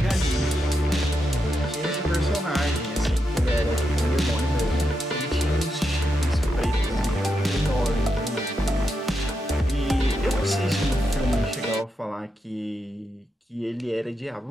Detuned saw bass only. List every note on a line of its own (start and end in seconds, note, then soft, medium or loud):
1.03 1.42 D2 loud
1.44 1.62 D2 loud
2.55 2.74 D2 loud
4.29 4.68 D2 loud
4.70 4.89 D2 loud
5.82 6.42 D2 loud
7.56 7.95 G1 medium
7.97 8.15 G1 loud
9.08 9.27 G1 loud
10.82 11.21 G1 loud
11.23 11.42 G1 loud